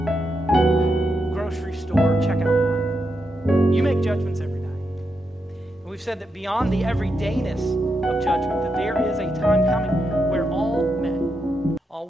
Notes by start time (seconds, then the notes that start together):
Already playing: E2 E3 C#4 G#4 F#5
0.07 E5
0.49 D#2 F#3 G#5
0.54 B3 B4 F#5
1.93 G#1 E3 B3
1.97 B4 E5
2.46 B4
3.45 F#1 C#3 A#3 C#5
3.49 F#4
6.60 B1
6.90 F#2
7.13 D#3
7.36 B3
7.58 F#4
7.83 D#4
8.03 B4 F#5
8.27 D#4 G#5
8.50 B4 E5
8.74 D#4 F#5
8.96 B3 E5
9.22 D#3
9.42 B1 D#5
9.68 B2 F#5
9.89 E3 E5
10.11 C#4 D#5
10.31 E4 C#5
10.55 C#4
10.74 E4 B4
10.98 C#4
11.21 E4
11.43 C#4
11.64 E3